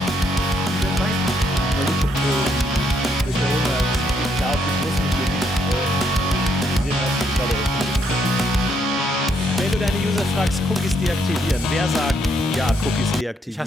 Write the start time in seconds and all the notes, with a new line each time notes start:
0.07 F#1 F#2 C#3 F#3, snare, open hi-hat
0.22 F#1, kick, open hi-hat
0.37 F#1 F#2 C#3 F#3, kick, open hi-hat
0.52 F#1, kick
0.66 F#1 F#2 C#3 F#3, snare, open hi-hat
0.82 F#1, kick, open hi-hat
0.97 F#1 F#2 C#3 F#3, kick, open hi-hat
1.12 F#1, open hi-hat
1.26 F#1 F#2 C#3 F#3, snare, open hi-hat
1.42 F#1, kick, open hi-hat
1.55 B1 F#2 C#3 F#3, kick, open hi-hat
1.72 F#1, kick, open hi-hat
1.86 F#1 F#2 C#3 F#3, snare, open hi-hat
2.01 C#2, kick, open hi-hat
2.14 C#2 C#3 G#3 C#4, crash
2.32 open hi-hat
2.44 C#2 C#3 G#3 C#4, snare, open hi-hat
2.60 C#2, kick, open hi-hat
2.73 C#2 C#3 G#3 C#4, kick, open hi-hat
2.90 C#2, kick, open hi-hat
3.04 C#2 C#3 G#3 C#4, snare, open hi-hat
3.20 B1, kick, crash
3.34 B1 B2 F#3 B3
3.50 B1, open hi-hat
3.65 B1 B2 F#3 B3, snare, open hi-hat
3.80 B1, kick, open hi-hat
3.95 D#2 B2 F#3 B3, kick, open hi-hat
4.09 B1, kick, open hi-hat
4.24 B1 B2 F#3 B3, snare, open hi-hat
4.39 B1, kick, open hi-hat
4.53 F#1 F#2 C#3 F#3, kick, crash
4.69 open hi-hat
4.82 F#1 F#2 C#3 F#3, snare, open hi-hat
4.97 F#1, kick, open hi-hat
5.12 F#1 F#2 C#3 F#3, kick, open hi-hat
5.27 F#1, kick, open hi-hat
5.42 F#1 F#2 C#3 F#3, snare, open hi-hat
5.56 F#1, kick, open hi-hat
5.71 F#1 F#2 C#3 F#3, kick, open hi-hat
5.86 F#1, open hi-hat
6.01 F#1 F#2 C#3 F#3, snare, open hi-hat
6.16 F#1, kick, open hi-hat
6.31 B1 F#2 C#3 F#3, kick, open hi-hat
6.46 F#1, kick, open hi-hat
6.61 F#1 F#2 C#3 F#3, snare, open hi-hat
6.76 C#2, kick, crash
6.91 C#2 C#3 G#3 C#4
7.06 open hi-hat
7.21 C#2 C#3 G#3 C#4, snare, open hi-hat
7.36 C#2, kick, open hi-hat
7.50 C#2 C#3 G#3 C#4, kick, open hi-hat
7.66 C#2, kick, open hi-hat
7.79 C#2 C#3 G#3 C#4, snare, open hi-hat
7.95 B1, kick, crash
8.09 B1 B2 F#3 B3
8.25 B1, open hi-hat
8.39 B1 B2 F#3 B3, snare, open hi-hat
8.55 B1, kick, open hi-hat
8.68 C#3 G#3 C#4
8.98 C#3 G#3 C#4
9.28 F#1 F#2 C#3 F#3, kick, crash
9.43 F#1
9.58 F#1 F#2 C#3 F#3, snare, open hi-hat
9.73 C#2, kick
9.87 F#1 F#2 C#3 F#3, kick, open hi-hat
10.03 F#2
10.18 F#1 F#2 C#3 F#3, snare, open hi-hat
10.33 F#1
10.47 F#1 F#2 C#3 F#3, kick, open hi-hat
10.63 F#1
10.76 F#1 F#2 C#3 F#3, snare, open hi-hat
10.91 C#2, kick
11.05 F#1 F#2 C#3 F#3, kick, open hi-hat
11.21 F#2
11.35 F#1 F#2 C#3 F#3, snare, open hi-hat
11.49 D#2, kick, crash
11.64 D#2 D#3 A#3 D#4
11.80 D#2
11.92 D#2 D#3 A#3 D#4, snare, open hi-hat
12.10 A#1, kick
12.22 D#2 D#3 A#3 D#4, kick, open hi-hat
12.39 D#3
12.51 F#1 D#3 A#3 D#4, snare, open hi-hat
12.69 G#1, kick, crash
12.82 G#1 G#2 D#3 G#3
12.99 G#1
13.11 G#1 G#2 D#3 G#3, snare, open hi-hat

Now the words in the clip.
ach, du mit deinen Beispielen immer. Lollipop-Theorie, der Donut. Ich glaube, ich muss mich hier nicht ähm, kritisieren lassen. Ich war der Erfinder des Cookies. Ja. Wenn du deine User fragst, Cookies deaktivieren, wer sagt, ja, Cookies deaktivieren?